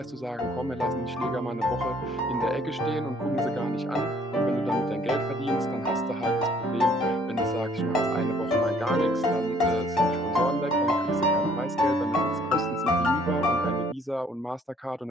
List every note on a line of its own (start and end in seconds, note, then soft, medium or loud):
0.00 0.37 D3 soft
0.00 0.38 A3 soft
0.00 0.38 F4 soft
0.39 0.81 F2 medium
0.39 0.79 A4 medium
0.39 0.81 F5 medium
0.80 1.20 C3 soft
0.80 1.21 A3 soft
0.80 1.20 F4 soft
0.80 1.14 C5 medium
0.80 1.16 A5 medium
1.17 1.24 D6 medium
1.21 1.60 C3 soft
1.21 1.61 A3 soft
1.21 1.61 F4 medium
1.21 1.61 F5 medium
1.21 1.63 C6 medium
1.61 2.02 C2 medium
1.61 1.82 C5 medium
1.61 1.82 A5 medium
1.81 2.19 F5 medium
1.81 2.21 C6 medium
2.02 2.38 C3 soft
2.02 2.38 A3 soft
2.02 2.38 F4 soft
2.19 2.32 A#5 medium
2.34 2.42 A#5 medium
2.40 2.77 C3 soft
2.40 2.77 A3 soft
2.40 2.77 F4 soft
2.40 2.78 C5 medium
2.40 2.80 A5 medium
2.79 3.19 A#2 medium
2.79 3.35 A#4 medium
2.79 3.39 G5 medium
3.20 3.55 D3 soft
3.20 3.56 G3 medium
3.20 3.56 D4 medium
3.38 3.93 A4 medium
3.38 3.97 F5 medium
3.58 3.93 D3 soft
3.58 3.93 G3 soft
3.58 3.94 D4 soft
3.95 4.35 A#2 medium
3.95 4.33 G4 medium
3.95 4.35 E5 medium
4.33 4.71 D3 medium
4.33 4.72 G3 medium
4.33 4.72 D4 medium
4.33 4.65 G4 medium
4.33 4.67 D5 medium
4.69 5.08 A#4 medium
4.69 5.11 G5 medium
4.69 4.76 A5 medium
4.74 5.08 D3 medium
4.74 5.08 G3 soft
4.74 5.08 D4 medium
5.09 5.48 A#2 medium
5.09 5.46 G4 medium
5.09 5.48 E5 loud
5.47 5.85 G3 medium
5.47 5.85 C4 medium
5.47 5.85 A#4 medium
5.47 5.88 G5 medium
5.85 6.22 G3 soft
5.85 6.23 C4 medium
5.85 6.23 E5 medium
5.85 6.25 A#5 medium
6.23 6.63 A#2 medium
6.23 6.43 A#4 medium
6.23 6.44 G5 loud
6.41 6.80 E5 medium
6.41 6.82 A#5 loud
6.63 6.99 G3 medium
6.63 6.99 C4 medium
6.80 7.01 C5 medium
6.80 7.02 A5 loud
7.00 7.37 G3 medium
7.00 7.37 C4 medium
7.00 7.38 A#4 medium
7.00 7.40 G5 loud
7.37 7.76 A2 medium
7.37 7.92 A4 medium
7.37 7.95 F5 loud
7.77 8.12 F3 medium
7.77 8.13 A3 medium
7.77 8.13 C4 medium
7.95 8.48 G4 medium
7.95 8.52 E5 loud
8.16 8.49 F3 medium
8.16 8.49 A3 medium
8.16 8.50 C4 medium
8.51 8.88 A2 medium
8.51 8.85 F4 medium
8.51 8.87 D5 loud
8.87 9.23 F3 medium
8.87 9.23 A3 medium
8.87 9.23 C4 medium
8.87 8.94 C5 loud
8.94 9.01 A#4 loud
8.99 9.24 E4 medium
8.99 9.25 C5 medium
9.24 9.59 F3 medium
9.24 9.59 A3 medium
9.24 9.59 C4 medium
9.24 9.59 A4 medium
9.24 9.59 F5 loud
9.60 9.98 F2 medium
9.60 9.96 A4 medium
9.60 9.98 F5 loud
9.97 10.33 F3 medium
9.97 10.33 A3 medium
9.97 10.33 D4 medium
9.97 10.34 D5 medium
9.97 10.35 A5 loud
10.35 10.69 F3 medium
10.35 10.69 A3 medium
10.35 10.70 D4 medium
10.35 10.70 F5 medium
10.35 10.72 C6 loud
10.71 11.07 G2 medium
10.71 10.89 D5 medium
10.71 10.89 A#5 loud
10.88 11.23 E5 medium
10.88 11.25 C6 loud
11.08 11.41 E3 medium
11.08 11.41 G3 medium
11.08 11.41 D4 medium
11.23 11.76 D5 medium
11.23 11.79 A#5 loud
11.44 11.77 E3 medium
11.44 11.77 G3 medium
11.44 11.77 D4 medium
11.78 12.15 G2 medium
11.78 12.13 C#5 medium
11.78 12.15 A5 loud
12.14 12.50 E3 medium
12.14 12.50 A3 medium
12.14 12.50 C#4 medium
12.14 12.51 E5 medium
12.14 12.53 C#6 loud
12.51 12.85 E3 medium
12.51 12.86 A3 medium
12.51 12.86 C#4 medium
12.51 12.86 G5 medium
12.51 12.88 E6 loud
12.86 13.24 F2 medium
12.86 13.05 F5 loud
12.86 13.06 D6 loud
13.05 13.41 A5 medium
13.05 13.44 F6 loud
13.26 13.60 F3 medium
13.26 13.61 A3 medium
13.26 13.61 D4 medium
13.43 13.92 F5 loud
13.43 13.92 D6 loud
13.64 13.92 F3 medium
13.64 13.92 A3 medium
13.64 13.92 D4 medium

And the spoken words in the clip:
ist zu sagen, komm, wir lassen die Schläger mal eine Woche in der Ecke stehen und gucken sie gar nicht an. Und wenn du damit dein Geld verdienst, dann hast du halt das Problem, wenn du sagst, ich mache jetzt eine Woche lang gar nichts, dann äh, sind die Sponsoren weg, dann kriegst du kein Preisgeld, deine Fixkosten sind hinüber und deine Visa und Mastercard und